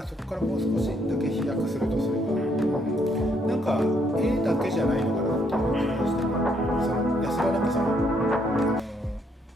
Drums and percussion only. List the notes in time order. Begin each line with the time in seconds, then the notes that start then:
0.88 clap
1.81 clap
2.74 clap
3.20 clap
3.67 clap
4.60 clap
5.53 clap
6.46 clap
6.92 clap
7.39 clap
8.32 clap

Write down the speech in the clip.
かそこからもう少しだけ飛躍するとすれば、うん、なんか絵だけじゃないのかなっていう気がしてね、うそのいやそれはなんかそのあの